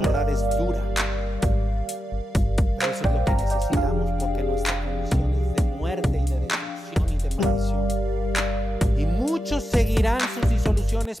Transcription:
<<
  \new Staff \with { instrumentName = "FM electric piano" } { \time 4/4 \key g \phrygian \tempo 4 = 65 << { r2. <c'' f''>16 <d'' g''>16 <f'' bes''>16 <d'' g''>16~ | <d'' g''>16 r2. r8. | r1 | } \\ { <g g' bes' d'' ees'' f''>1 | <f d' g' aes' f''>1 | <g g' bes' d'' f''>1 | } >> }
  \new Staff \with { instrumentName = "FM bass" } { \clef bass \time 4/4 \key g \phrygian g,,4. aes,,8 r16 g,,16 g,,8 r16 bes,,16 g,,8 | f,,4. c,8 r16 c,16 c,8 r8 f,,8 | g,,4. aes,,8 r16 g,,16 g,,8 r16 bes,,16 g,,8 | }
  \new DrumStaff \with { instrumentName = "Drums" } \drummode { \time 4/4 <hh bd>8 hh8 <hc hh>8 <hh bd>8 hh8 <hh bd>16 <hh bd>16 <hc hh>16 bd16 <hh bd>32 hh32 hh32 hh32 | <hh bd>8 hh8 <hc hh>8 <hh bd>8 <hh bd>8 <hh bd>16 hh16 <hc hh>8 <hh bd>32 hh32 hh32 hh32 | <hh bd>8 hh8 <hc hh>8 <hh bd>8 hh8 <hh bd>16 <hh bd>16 <hc hh>16 bd16 <hh bd>32 hh32 hh32 hh32 | }
>>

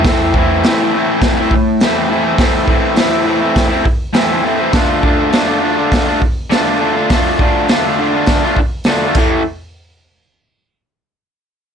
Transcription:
<<
  \new Staff \with { instrumentName = "Overdriven electric guitar" } { \time 4/4 \key a \minor \tempo 4 = 102 <a, e a c' e'>8 <e a c' e'>8 <a, e a c' e'>16 <a c' e'>16 <e a c' e'>16 <a c' e'>8 <a c' e'>8. <a, e a c' e'>16 <a c' e'>16 <e a c' e'>16 <a c' e'>16 | <a, e a c' e'>8 <e a c' e'>8 <a, e a c' e'>16 <a c' e'>16 <e a c' e'>16 <a c' e'>8 <a c' e'>8. <a, e a c' e'>16 <a c' e'>16 <e a c' e'>16 <a c' e'>16 | <d a d' f'>8 <d a d' f'>8 <d a d' f'>16 <a d' f'>16 <d a d' f'>16 <a d' f'>8 <a d' f'>8. <d a d' f'>16 <a d' f'>16 <d a d' f'>16 <a d' f'>16 | <d a d' f'>8 <d a d' f'>8 <d a d' f'>16 <a d' f'>16 <d a d' f'>16 <a d' f'>8 <a d' f'>8. <d a d' f'>16 <a d' f'>16 <a, e a>8 |
r1 | }
  \new DrumStaff \with { instrumentName = "Drums" } \drummode { \time 4/4 <hho bd sn>8 bd8 <hho sn>4 <hho bd sn>8 bd8 <hho sn>4 | <hho bd sn>8 bd8 <hho sn>4 <hho bd sn>8 bd8 <hho sn>4 | <hho bd sn>8 bd8 <hho sn>4 <hho bd sn>8 bd8 <hho sn>4 | <hho bd sn>8 bd8 <hho sn>4 <hho bd sn>8 bd8 <hho sn>8 <cymc bd>8 |
r4 r4 r4 r4 | }
>>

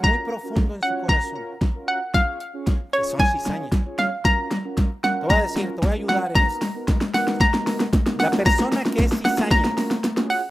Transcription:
<<
  \new Staff \with { instrumentName = "Synth pluck" } { \time 4/4 \key fis \major \tempo 4 = 114 ais''4. fis''8 ais''4. fis''8 | eis''4. cis''8 gis''4. eis''8 | ais''4. fis''8 ais''4. fis''8 | ais''4. fis''8 ais''4. fis''8 |
ais''4. fis''8 ais''4. fis''8 | }
  \new Staff \with { instrumentName = "Analog polysynth" } { \time 4/4 \key fis \major <cis' eis' fis' ais'>8 r16 <cis' eis' fis' ais'>8 r16 <cis' eis' fis' cis''>8 r16 <cis' eis' fis' ais'>8 r8 <cis' eis' fis' ais'>8 r16 | <cis' eis' gis' cis''>8 r16 <cis' eis' gis' cis''>8 r16 <cis' eis' gis' cis''>8 r16 <cis' eis' gis' cis''>8 r8 <cis' eis' gis' cis''>8 r16 | <cis' eis' fis' ais'>8 r16 <cis' eis' fis' ais'>8 r16 <cis' eis' fis' ais'>8 r16 <cis' eis' fis' ais'>8 r8 <cis' eis' fis' ais'>8 r16 | <b dis' fis' ais'>8 r16 <b dis' fis' ais'>8 r16 <b dis' fis' ais'>8 r16 <b dis' fis' ais'>8 r8 <b dis' fis' ais'>16 <cis' eis' fis' ais'>8~ |
<cis' eis' fis' ais'>8 r16 <cis' eis' fis' ais'>8 r16 <cis' eis' fis' ais'>8 r16 <cis' eis' fis' ais'>8 r8 <cis' eis' fis' gis'>8 r16 | }
  \new DrumStaff \with { instrumentName = "Drums" } \drummode { \time 4/4 <bd sn>4 <bd sn>4 <bd sn>4 <bd sn>4 | <hh bd sn>8 hh8 <hh bd sn>8 hh8 <hh bd sn>8 <hh sn>8 <hh bd sn>8 <hh sn>8 | <hh bd sn>8 <hh sn>8 <hh bd sn>8 <hh sn>8 <hh bd sn>8 <hh sn>8 <hh bd sn>8 <hh sn>8 | <hh bd sn>8 <hho sn>8 <hh bd sn>16 sn16 <hho sn>16 sn16 <hh bd sn>16 sn16 <hho sn>16 sn16 <hh bd sn>16 sn16 <hho sn>16 sn16 |
<hh bd sn>16 sn16 <hho sn>16 sn16 <hh bd sn>16 sn16 <hho sn>16 sn16 <hh bd sn>16 sn16 <hho sn>16 sn16 <hh sn>16 sn16 hho8 | }
>>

